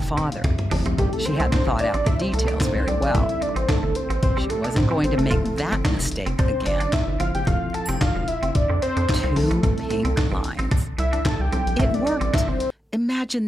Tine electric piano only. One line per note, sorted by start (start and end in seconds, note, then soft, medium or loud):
0.00 0.29 G5 medium
0.32 0.44 F5 medium
0.44 0.95 E5 medium
0.71 0.93 F3 medium
0.71 0.93 A3 medium
0.71 0.93 C4 medium
0.71 0.93 E4 medium
0.71 0.93 G4 loud
0.98 1.83 G3 medium
0.98 1.83 C4 medium
0.98 1.84 E4 medium
0.98 1.84 A4 medium
2.87 3.09 G3 medium
2.87 3.09 C4 medium
2.87 3.09 E4 medium
2.87 3.09 A4 medium
3.14 3.99 G3 medium
3.14 4.00 C4 medium
3.14 4.00 E4 medium
3.14 4.00 A4 medium
5.03 5.25 G3 medium
5.03 5.25 C4 medium
5.03 5.25 E4 medium
5.03 5.26 A4 medium
5.30 6.16 F3 medium
5.30 6.16 C4 medium
5.30 6.16 E4 medium
5.30 6.16 A4 medium
7.19 7.41 F3 medium
7.19 7.41 C4 medium
7.19 7.42 E4 medium
7.19 7.42 C5 medium
7.46 8.32 F3 medium
7.46 8.32 C4 medium
7.46 8.32 E4 medium
7.46 8.32 A4 medium
9.36 9.58 F3 medium
9.36 9.58 C4 medium
9.36 9.58 E4 medium
9.36 9.58 A4 medium
9.63 10.48 G3 medium
9.63 10.48 C4 medium
9.63 10.48 E4 medium
9.63 10.48 A4 medium
11.52 11.74 G3 medium
11.52 11.74 C4 medium
11.52 11.74 E4 medium
11.52 11.74 A4 medium
11.79 12.64 G3 medium
11.79 12.64 C4 medium
11.79 12.65 E4 medium
11.79 12.65 A4 medium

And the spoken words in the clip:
father. She hadn't thought out the details very well. She wasn't going to make that mistake again. Two pink lines. It worked. Imagine